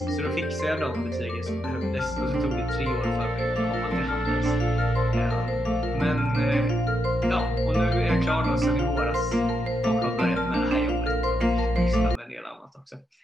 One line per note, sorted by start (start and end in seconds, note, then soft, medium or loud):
0.00 1.88 F2 medium
0.00 0.13 G5 medium
0.07 0.30 D4 medium
0.07 0.30 A#4 medium
0.24 0.38 C4 medium
0.24 0.47 G4 medium
0.24 0.47 C5 medium
0.42 0.65 A4 medium
0.42 0.65 D5 medium
0.42 0.49 G6 medium
0.59 0.82 A4 medium
0.59 0.82 C5 medium
0.59 0.66 C6 medium
0.77 1.00 G4 medium
0.77 1.00 A#4 medium
0.94 1.08 A#3 medium
0.94 1.17 D5 medium
1.12 1.35 A4 medium
1.12 1.35 C5 medium
1.29 1.52 A#4 medium
1.29 1.36 D6 medium
1.46 1.60 A3 medium
1.46 1.69 G4 medium
1.46 1.69 D5 medium
1.64 1.87 C4 medium
1.64 1.87 A4 medium
1.64 1.71 A5 medium
1.81 1.95 G3 medium
1.81 2.04 C5 medium
1.98 12.15 A#1 medium
1.98 5.96 D4 medium
1.98 5.96 A4 medium
1.98 2.11 A4 soft
1.98 2.21 A5 medium
1.98 2.05 F6 medium
2.16 2.30 A#3 medium
2.16 2.33 D4 medium
2.16 2.29 A4 soft
2.16 2.39 C5 medium
2.34 2.47 C4 medium
2.34 2.57 D4 medium
2.34 2.46 A4 soft
2.34 2.57 D5 medium
2.51 2.74 F4 medium
2.51 2.64 A4 medium
2.51 2.74 F5 medium
2.69 2.91 A4 medium
2.69 2.81 A4 medium
2.69 2.91 A#4 medium
2.69 2.75 F6 medium
2.86 2.99 A4 medium
2.86 3.09 C5 medium
2.86 2.93 C6 medium
3.04 3.17 A#3 medium
3.04 3.26 F4 medium
3.04 3.16 A4 medium
3.04 3.26 F5 medium
3.21 3.33 A4 medium
3.21 3.44 A#4 medium
3.21 3.28 A5 medium
3.39 3.51 A4 medium
3.39 3.61 C5 medium
3.56 3.69 A3 medium
3.56 3.68 A4 medium
3.56 3.79 A4 medium
3.56 3.79 F5 medium
3.56 3.63 D6 medium
3.73 3.96 F4 medium
3.73 3.86 A4 medium
3.73 3.96 A#4 medium
3.91 4.04 F3 medium
3.91 4.14 C4 medium
3.91 4.03 A4 medium
3.91 4.14 D5 medium
3.91 3.97 A5 medium
4.08 4.21 A4 medium
4.08 4.31 A5 medium
4.08 4.15 F6 medium
4.25 4.39 A#3 medium
4.25 4.42 D4 medium
4.25 4.38 A4 medium
4.25 4.48 C5 medium
4.43 4.57 C4 medium
4.43 4.66 D4 medium
4.43 4.55 A4 medium
4.43 4.66 D5 medium
4.60 4.83 F4 medium
4.60 4.73 A4 medium
4.60 4.83 F5 medium
4.78 4.90 A4 medium
4.78 5.01 A4 medium
4.78 5.01 A#4 medium
4.78 4.85 F6 medium
4.95 5.08 A4 medium
4.95 5.18 C5 medium
4.95 5.02 C6 medium
5.13 5.26 A#3 medium
5.13 5.36 F4 medium
5.13 5.25 A4 medium
5.13 5.36 F5 medium
5.30 5.42 A4 medium
5.30 5.53 A#4 medium
5.30 5.37 A5 medium
5.48 5.60 A4 soft
5.48 5.71 C5 medium
5.65 5.79 A3 medium
5.65 5.77 A4 soft
5.65 5.88 A4 medium
5.65 5.88 F5 medium
5.65 5.72 D6 medium
5.82 6.05 F4 medium
5.82 5.95 A4 soft
5.82 6.06 A#4 medium
6.00 6.13 F3 medium
6.00 6.23 C4 medium
6.00 6.23 D5 medium
6.00 6.07 A5 medium
6.18 6.40 A5 medium
6.18 6.24 F6 medium
6.35 6.48 A#3 medium
6.35 6.51 D4 medium
6.35 6.58 C5 medium
6.52 6.66 C4 medium
6.52 6.75 D4 medium
6.52 6.75 D5 medium
6.69 6.93 F4 medium
6.69 6.92 F5 medium
6.87 7.10 A4 medium
6.87 7.10 A#4 medium
6.87 6.94 F6 medium
7.04 7.27 C5 medium
7.04 7.28 C5 medium
7.04 7.11 C6 medium
7.22 7.35 A#3 medium
7.22 7.45 F4 medium
7.22 7.45 F5 medium
7.39 7.62 A#4 medium
7.39 7.46 A5 medium
7.57 7.80 C5 medium
7.74 7.88 A3 medium
7.74 7.97 A4 medium
7.74 7.97 F5 medium
7.74 7.81 D6 medium
7.92 8.15 F4 medium
7.92 8.15 A#4 medium
8.09 8.22 F3 medium
8.09 8.32 C4 medium
8.09 8.32 D5 medium
8.09 8.16 A5 medium
8.27 8.50 A5 medium
8.27 8.34 F6 medium
8.44 8.57 A#3 medium
8.44 8.61 D4 medium
8.44 8.67 C5 medium
8.62 8.75 C4 medium
8.62 8.84 D4 loud
8.62 8.85 D5 medium
8.79 9.02 F4 medium
8.79 9.02 F5 loud
8.97 9.19 A4 medium
8.97 9.20 A#4 medium
8.97 9.03 F6 medium
9.14 9.37 C5 medium
9.14 9.21 C6 loud
9.31 9.45 A#3 loud
9.31 9.54 F4 medium
9.31 9.54 F5 loud
9.49 9.72 A#4 medium
9.49 9.56 A5 medium
9.66 9.89 C5 medium
9.84 9.97 A3 loud
9.84 10.07 A4 medium
9.84 10.07 F5 loud
9.84 9.90 D6 medium
10.01 10.24 F4 medium
10.01 10.24 A#4 medium
10.19 10.32 F3 medium
10.19 10.41 C4 loud
10.19 10.42 D5 medium
10.19 10.25 A5 medium
10.36 10.59 A#4 medium
10.36 10.59 A5 medium
10.36 10.43 F6 medium
10.54 10.67 A#3 medium
10.54 10.70 D4 medium
10.54 10.77 C5 medium
10.71 10.84 C4 medium
10.71 10.94 D4 loud
10.71 10.94 D5 medium
10.88 11.11 F4 medium
10.88 11.11 F5 loud
11.06 11.29 A4 medium
11.06 11.29 A#4 medium
11.06 11.12 F6 medium
11.23 11.46 C5 medium
11.23 11.30 C6 loud
11.41 11.54 A#3 loud
11.41 11.64 F4 medium
11.41 11.64 F5 loud
11.58 11.81 A#4 medium
11.58 11.65 A5 medium
11.76 11.89 F3 medium
11.76 11.98 C5 medium
11.76 11.99 C5 medium
11.93 12.06 A3 loud
11.93 12.15 A4 medium
11.93 12.15 F5 loud
11.93 12.00 D6 medium
12.11 12.15 F4 medium
12.11 12.15 A#4 medium